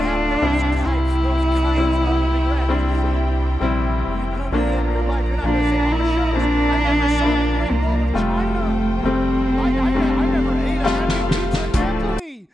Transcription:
Already playing: D1 D3 A3 D4 F4 A4 D5 A5
0.00 F4
0.41 C2 G2 C3 E3 G3 C4 E4 G4 C5 G5
0.86 C2 E4
1.32 G3 C4 E4
1.77 C3 E3 G3 C4 E4
2.23 G3 C4 E4
2.67 E3 G3 C4 D4 E4
3.14 G3 C4 E4
3.60 A#1 C3 E3 G3 C4 E4
4.07 F1
4.52 A#1 A#2 D3 F3 A#3 D4 F4 A#4 D5 A#5
4.98 A#3 D4 F4
5.43 A#1 A#2 D3 F3 A#3 D4
5.47 F4
5.91 A#3 D4 E4
6.33 D3 F3 A#3 C4 D4 F4
6.42 D4
7.24 A#2 D3 F3 A#3 D4 F4
7.70 C2 A#3 D4 F4
8.14 F1 C3 F3 G3 A3 C4 F4 G4 A4 C5 G5
8.59 A3 C4 G4
9.03 F1 F3 G3 A3 C4 G4
9.49 A3 C4 G4
9.94 F3 G3 A3 C4 D4 G4 F5
10.84 F3 G3 A3 C4 F4 G4, snare
11.09 snare
11.29 A3 C4 G4, snare
11.53 snare
11.73 D1 A2 D3 E3 F3 A3 D4 F4 D5 A5, kick, closed hi-hat
11.81 F3

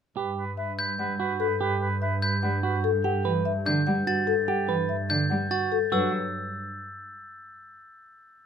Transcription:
0.16 G2 G4 B4
0.37 B4
0.57 B4 E5
0.78 B4 G6
0.99 G3 B4 F#5
1.20 F#4 B4
1.40 A4 B4
1.61 G4 B4
1.81 B4
2.02 B4 E5
2.22 B4 G6
2.43 G3 B4 F#5
2.63 F#4 B4
2.84 A4
3.04 G4 F#5
3.25 E3 B4
3.45 E5
3.66 D3 G6
3.87 G3 F#5
4.07 F#4 A6
4.27 A4
4.48 G4 F#5
4.69 E3 B4
4.89 E5
5.10 D3 G6
5.30 G3 F#5
5.51 F#4 A6
5.72 A4
5.92 G2 F#3 F#4 B4 E6

